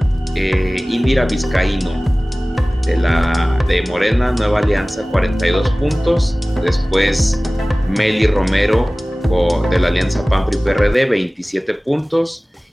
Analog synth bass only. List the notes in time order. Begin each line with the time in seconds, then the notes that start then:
0.01 E1
1.04 E1
2.06 E1
2.58 B1
4.12 A1
5.14 A1
6.17 A1
6.68 E1
8.22 A1
9.24 A1
10.27 A1
10.78 E1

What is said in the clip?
eh, Indira Vizcaíno, de, la, de Morena, Nueva Alianza, 42 puntos. Después Meli Romero de la Alianza PAN-PRI-PRD, 27 puntos.